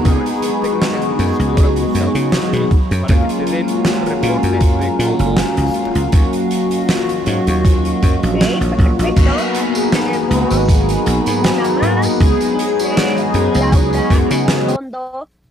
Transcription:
Already playing: ambient pad B5
0.04 slap bass C#2, ambient pad F#3 D#5 C#6, analog polysynth G#3 B3 D#4 G#4, kick, closed hi-hat
0.26 closed hi-hat
0.42 closed hi-hat
0.63 analog polysynth G#3 B3 D#4 F#4, closed hi-hat
0.82 snare, closed hi-hat
1.02 closed hi-hat
1.18 slap bass F#2, analog polysynth G#3 B3 D#4 G#4, closed hi-hat
1.39 slap bass C#2, closed hi-hat
1.57 kick, closed hi-hat
1.76 closed hi-hat
1.95 slap bass F#2, closed hi-hat
2.15 slap bass C#3, closed hi-hat
2.32 snare, closed hi-hat
2.53 slap bass B2, closed hi-hat
2.71 ambient pad F5 G#5 A#5, kick, closed hi-hat
2.91 slap bass F#2, closed hi-hat
3.08 slap bass F#2, analog polysynth G#3 A#3 C#4 F4, kick, closed hi-hat
3.29 closed hi-hat
3.47 closed hi-hat
3.66 analog polysynth G#3 A#3 C#4 F#4, closed hi-hat
3.85 snare, closed hi-hat
4.06 closed hi-hat
4.21 slap bass A#2, analog polysynth G#3 A#3 C#4 F4, closed hi-hat
4.43 slap bass F#2, closed hi-hat
4.61 kick, closed hi-hat
4.81 closed hi-hat
4.99 slap bass A#2, closed hi-hat
5.19 slap bass F#1, closed hi-hat
5.37 snare, closed hi-hat
5.57 slap bass C#2, closed hi-hat
5.74 closed hi-hat
5.95 slap bass C#2, closed hi-hat
6.12 slap bass D#2, analog polysynth F#3 A#3 C#4 F#4, ambient pad F#3 D#5 C#6, kick, closed hi-hat
6.33 closed hi-hat
6.51 closed hi-hat
6.70 analog polysynth F#3 A#3 C#4 F4, closed hi-hat
6.89 snare, closed hi-hat
7.09 closed hi-hat
7.25 slap bass G#2, analog polysynth F#3 A#3 C#4 F#4, closed hi-hat
7.47 slap bass D#2, closed hi-hat
7.65 kick, closed hi-hat
7.85 closed hi-hat
8.03 slap bass F#2, kick, closed hi-hat
8.23 slap bass A#1, closed hi-hat
8.41 snare, closed hi-hat
8.61 slap bass A#1, closed hi-hat
8.79 slap bass A#1, kick, closed hi-hat
8.99 slap bass A#1, closed hi-hat
9.16 slap bass G#1, ambient pad F#3 G#5 A#5 B5, analog polysynth A#3 B3 D#4 F#4, kick, closed hi-hat, tambourine, crash
9.38 closed hi-hat, tambourine
9.55 closed hi-hat
9.74 analog polysynth A#3 B3 D#4 G#4, closed hi-hat, tambourine
9.92 snare, closed hi-hat, tambourine
10.13 closed hi-hat, tambourine
10.29 slap bass C#2, analog polysynth A#3 B3 D#4 F#4, closed hi-hat
10.50 slap bass G#1, closed hi-hat, tambourine
10.69 kick, closed hi-hat, tambourine
10.89 closed hi-hat, tambourine
11.06 slap bass B1, closed hi-hat
11.26 slap bass G#2, closed hi-hat, tambourine
11.44 snare, closed hi-hat, tambourine
11.64 closed hi-hat, tambourine
11.82 slap bass G#2, closed hi-hat
12.02 closed hi-hat, tambourine
12.19 slap bass C#2, analog polysynth G#3 B3 D#4 G#4, ambient pad C#5 D#5, kick, closed hi-hat, tambourine
12.41 closed hi-hat, tambourine
12.59 closed hi-hat
12.78 analog polysynth G#3 B3 D#4 F#4, closed hi-hat, tambourine
12.97 snare, closed hi-hat, tambourine
13.17 closed hi-hat, tambourine
13.32 slap bass F#2, analog polysynth G#3 B3 D#4 G#4, closed hi-hat
13.54 slap bass C#2, closed hi-hat, tambourine
13.72 kick, closed hi-hat, tambourine
13.93 closed hi-hat, tambourine
14.10 slap bass F#2, kick, closed hi-hat
14.31 slap bass C#3, closed hi-hat, tambourine
14.48 snare, closed hi-hat, tambourine
14.69 closed hi-hat, tambourine

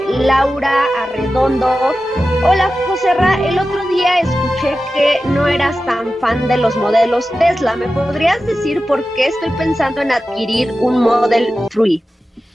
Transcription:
Already playing: viola section G4, violin section D5
0.15 double bass section C2, cello section C3, viola section A4, violin section C5
0.40 viola section C5
0.65 viola section B4, violin section E5 A5
0.92 violin section A5
1.16 double bass section C2, cello section C3, viola section A4
1.42 viola section G4
1.68 viola section B4, violin section E5 A5
1.93 viola section A4
2.12 viola section C5
2.18 cello section D#2, double bass section D#2, viola section B4
2.57 viola section C5
2.69 viola section B4, violin section F#5 G5 A5
2.95 violin section F#5
3.20 double bass section E1, cello section E2, viola section G4, violin section E5
3.47 violin section G5
3.71 violin section G5 B5
3.98 viola section B4
4.23 double bass section E1, cello section E2, viola section C5, violin section A5
4.63 viola section D5
4.75 viola section C5, violin section G5 A#5
5.27 double bass section F1, cello section F2, viola section F4, violin section F5
5.77 violin section D5 F5 A5
6.04 viola section A4, violin section C5
6.30 cello section D2, double bass section D2, viola section B4, violin section D5
6.70 viola section C5
6.81 viola section B4, violin section E5 F5 A5
7.33 cello section D#2, double bass section D#2, viola section F#4, violin section D#5 F#5 A5
7.59 violin section F#5
7.85 double bass section E1, cello section E2, violin section F5 G#5
8.13 viola section G#4, violin section E5
8.39 double bass section A1, cello section A2, viola section G#4, violin section C5
8.94 viola section A4, violin section A5
9.34 violin section B5
9.46 double bass section E1, cello section E2, violin section A5
10.00 violin section E5
10.27 bassoon G3, violin section G5
10.53 double bass section C2, cello section C3, bassoon A3, french horn section E4 G4, violin section A5, triangle
10.92 bassoon B3, violin section B5
11.04 bassoon A3, viola section C4 E4, violin section G4 G5 A5
11.56 double bass section B1, cello section B2, bassoon G3, french horn section F4, violin section G5

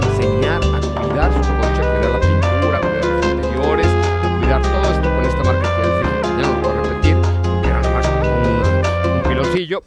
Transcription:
Already playing: upright bass G1
0.02 steel-string acoustic guitar B2 D3 G3 B3 G4, cuban tres B4, high bongo, claves, maracas
0.22 cuban tres C5, maracas
0.42 cuban tres D5, high bongo, maracas
0.62 upright bass D2, steel-string acoustic guitar D3 G3 B3 G4, cuban tres D5, high bongo, claves, maracas
0.82 muted steel-string acoustic guitar stroke, high bongo, maracas
0.96 high bongo
1.02 steel-string acoustic guitar D3 G3 B3 G4, maracas
1.10 high bongo
1.21 upright bass C2, steel-string acoustic guitar D3 G3 B3 G4, trumpet G#4, low bongo, claves, maracas
1.36 low bongo
1.43 trumpet G4, maracas
1.50 low bongo
1.62 steel-string acoustic guitar C3 D#3 G3 C4 G4, cuban tres D#4, high bongo, maracas
1.82 trumpet B4, claves, maracas
2.02 cuban tres C5, high bongo, maracas
2.21 upright bass F2, steel-string acoustic guitar D#3 G3 C4 G4, trumpet C5, maracas
2.42 trumpet D5, cuban tres F5, muted steel-string acoustic guitar stroke, high bongo, claves, maracas
2.62 steel-string acoustic guitar F3 G#3 C4 F4, cuban tres C5, maracas
2.82 upright bass D2, steel-string acoustic guitar F3 G#3 C4 F4, trumpet C5, high bongo, low bongo, maracas
3.02 cuban tres F4, trumpet B4, maracas
3.22 steel-string acoustic guitar D3 G#3 C4 F4, trumpet C5, high bongo, claves, maracas
3.43 trumpet G#4, cuban tres C5, maracas
3.63 cuban tres G#4, high bongo, maracas
3.83 upright bass F2, steel-string acoustic guitar G#3 C4 F4, cuban tres F5, high bongo, claves, maracas
4.03 muted steel-string acoustic guitar stroke, high bongo, maracas
4.22 steel-string acoustic guitar F3 G#3 C4 F4, cuban tres G#4, high bongo, maracas
4.43 upright bass C2, steel-string acoustic guitar F3 G#3 C4 F4, trumpet G#4, high bongo, low bongo, claves, maracas
4.63 trumpet G4, cuban tres D#5, high bongo, maracas
4.83 steel-string acoustic guitar C3 D#3 G3 C4 G4, cuban tres D#4, high bongo, maracas
5.02 trumpet B4, claves, maracas
5.23 cuban tres C5, high bongo, maracas
5.43 upright bass F2, steel-string acoustic guitar D#3 G3 C4 G4, trumpet C5, maracas
5.62 trumpet D5, cuban tres F5, muted steel-string acoustic guitar stroke, high bongo, claves, maracas
5.83 steel-string acoustic guitar F3 G#3 C4 F4, cuban tres C5, maracas
6.02 upright bass D2, steel-string acoustic guitar F3 G#3 C4 F4, trumpet C5, high bongo, low bongo, maracas
6.23 cuban tres F4, trumpet G#4, maracas
6.42 steel-string acoustic guitar D3 G#3 C4 F4, trumpet G4, high bongo, claves, maracas
6.62 trumpet G#4, cuban tres C5, maracas
6.84 cuban tres G#4, high bongo, maracas
7.03 upright bass F2, steel-string acoustic guitar G#3 C4 F4, cuban tres F5, high bongo, claves, maracas
7.23 muted steel-string acoustic guitar stroke, high bongo, maracas
7.44 steel-string acoustic guitar F3 G#3 C4 F4, cuban tres G#4, high bongo, maracas
7.62 upright bass C2, steel-string acoustic guitar F3 G#3 C4 F4, trumpet G#4, high bongo, low bongo, claves, maracas
7.83 trumpet G4, cuban tres D#5, high bongo, maracas
8.03 steel-string acoustic guitar C3 D#3 G3 C4 G4, cuban tres D#4, high bongo, maracas
8.23 trumpet B4, claves, maracas
8.44 cuban tres C5, high bongo, maracas
8.63 upright bass F2, steel-string acoustic guitar D#3 G3 C4 G4, trumpet C5, maracas
8.83 trumpet D5, cuban tres F5, muted steel-string acoustic guitar stroke, high bongo, claves, maracas
9.04 steel-string acoustic guitar F3 G#3 C4 F4, cuban tres C5, maracas
9.22 upright bass D2, steel-string acoustic guitar F3 G#3 C4 F4, trumpet C5, high bongo, low bongo, maracas
9.42 cuban tres F4, trumpet B4, maracas

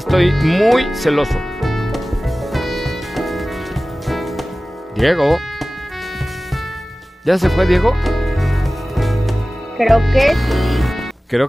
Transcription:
Already playing: upright piano F#3 B3 D#4 E4 G#4
0.06 upright bass F#1, upright piano F#3 A3 C#4 E4, muted trumpet G#4, cajon bass
0.10 upright piano G#4
0.41 cajon bass
0.69 upright piano F#3 A3 C#4 E4, cajon slap
0.73 upright piano F#4
1.00 muted trumpet F#4
1.31 cajon bass
1.60 upright bass A1, upright piano F#3 A3 C#4 E4, muted trumpet A4, cajon bass
1.64 upright piano A4
1.92 upright piano G#4 C#5, cajon slap
2.23 upright bass B1, upright piano B4 E5
2.41 upright piano G#4 C#5
2.52 upright piano F#3 B3 D#4 E4, muted trumpet B4, cajon bass
2.57 upright piano G#4
2.86 cajon bass
3.02 muted trumpet G#4
3.14 upright piano F#3 B3 D#4 E4, cajon slap
3.19 upright piano G#4
3.46 muted trumpet F#4
3.76 cajon bass
4.06 upright piano F#3 B3 D#4 E4, muted trumpet E4, cajon bass
4.11 upright piano G#4
4.39 cajon slap
4.99 muted trumpet G#4, cajon bass
5.30 cajon bass, cajon slap
5.61 cajon slap
5.90 muted trumpet F#4
6.21 cajon bass
6.52 muted trumpet A4, cajon bass
7.42 upright bass E1, upright piano F#3 B3 D#4 E4, string section G#4 F#5 D#6 E6, muted trumpet B4, cajon bass
7.46 upright piano G#4
7.75 cajon bass
7.92 muted trumpet G#4
8.04 upright piano F#3 B3 D#4 E4, cajon slap
8.08 upright piano G#4
8.36 upright bass F#1, muted trumpet F#4, cajon slap
8.66 cajon bass
8.95 upright bass G#1, upright piano F#3 B3 D#4 E4, muted trumpet E4, cajon bass
9.00 upright piano G#4
9.29 cajon slap
9.59 cajon slap
9.86 upright bass F#1, upright piano F#3 A3 C#4 E4, string section A3 C#6, muted trumpet G#4, cajon bass
9.90 upright piano G#4
10.21 cajon slap
10.49 upright piano F#3 A3 C#4 E4, cajon slap
10.53 upright piano F#4
10.81 muted trumpet F#4, cajon bass

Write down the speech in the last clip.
estoy muy celoso. Diego. ¿Ya se fue Diego? Creo que sí. Creo